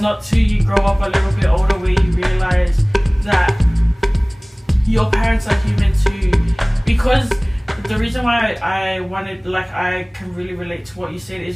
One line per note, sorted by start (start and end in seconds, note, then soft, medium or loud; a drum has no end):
0.33 0.64 D1 loud
0.33 kick loud
0.33 shaker medium
0.49 shaker medium
0.60 mid tom medium
0.60 shaker medium
0.76 1.04 F1 medium
0.76 finger snap medium
0.76 cross-stick loud
0.76 shaker soft
0.87 kick medium
0.87 shaker medium
1.03 shaker soft
1.14 finger snap medium
1.14 kick loud
1.14 cross-stick loud
1.14 clap medium
1.14 open hi-hat medium
1.14 shaker medium
1.30 mid tom medium
1.30 shaker medium
1.42 1.73 G1 loud
1.42 kick loud
1.42 shaker medium
1.57 shaker medium
1.70 finger snap medium
1.70 cross-stick loud
1.85 1.93 G1 medium
1.85 shaker medium
1.97 2.16 A1 loud
1.97 finger snap medium
1.97 kick loud
1.97 cross-stick loud
1.97 shaker medium
2.12 shaker medium
2.24 2.43 D1 loud
2.24 clap medium
2.24 open hi-hat medium
2.24 shaker soft
2.39 shaker soft
2.51 2.82 F1 loud
2.51 kick loud
2.51 shaker medium
2.67 shaker medium
2.78 mid tom loud
2.78 shaker medium
2.94 3.22 F1 medium
2.94 finger snap medium
2.94 cross-stick loud
2.94 shaker soft
3.06 kick medium
3.06 shaker medium
3.22 shaker soft
3.33 finger snap medium
3.33 kick loud
3.33 cross-stick medium
3.33 clap medium
3.33 open hi-hat medium
3.33 shaker medium
3.48 finger snap medium
3.48 cross-stick loud
3.48 mid tom medium
3.48 shaker medium
3.60 3.91 A1 loud
3.60 kick loud
3.60 shaker medium
3.76 shaker medium
4.03 4.23 F1 medium
4.03 finger snap medium
4.03 cross-stick loud
4.03 shaker medium
4.15 kick loud
4.15 shaker medium
4.30 shaker medium
4.42 open hi-hat medium
4.42 shaker soft
4.57 shaker soft
4.69 5.00 D1 loud
4.69 kick loud
4.69 shaker medium
4.85 shaker medium
4.96 mid tom medium
4.96 shaker medium
5.12 5.40 F1 medium
5.12 finger snap medium
5.12 cross-stick loud
5.12 shaker soft
5.24 kick medium
5.24 shaker medium
5.40 shaker medium
5.51 finger snap medium
5.51 kick loud
5.51 cross-stick loud
5.51 clap medium
5.51 open hi-hat medium
5.51 shaker medium
5.67 mid tom medium
5.67 shaker medium
5.78 6.09 G1 loud
5.78 kick loud
5.78 shaker medium
5.94 shaker medium
6.06 finger snap medium
6.06 cross-stick loud
6.21 6.30 G1 medium
6.21 shaker medium
6.33 6.52 A1 loud
6.33 finger snap medium
6.33 kick medium
6.33 cross-stick loud
6.33 shaker medium
6.48 shaker medium
6.60 6.80 D1 medium
6.60 clap medium
6.60 open hi-hat medium
6.60 shaker soft
6.76 shaker soft
6.87 7.18 F1 loud
6.87 kick loud
6.87 shaker medium
7.03 shaker medium
7.14 mid tom medium
7.14 shaker medium
7.30 7.58 F1 medium
7.30 finger snap medium
7.30 cross-stick loud
7.30 shaker soft
7.42 kick medium
7.42 shaker medium
7.58 shaker soft
7.69 finger snap medium
7.69 kick loud
7.69 cross-stick medium
7.69 clap loud
7.69 open hi-hat medium
7.69 shaker medium
7.85 finger snap medium
7.85 cross-stick loud
7.85 mid tom medium
7.85 shaker medium
7.96 8.27 A1 loud
7.96 kick loud
7.96 shaker medium
8.12 shaker medium
8.24 shaker medium
8.39 8.59 F1 medium
8.39 finger snap medium
8.39 cross-stick loud
8.39 shaker medium
8.51 kick loud
8.51 high tom medium
8.51 shaker medium
8.66 shaker medium
8.78 mid tom loud
8.78 open hi-hat medium
8.78 shaker soft
8.94 floor tom loud
8.94 shaker soft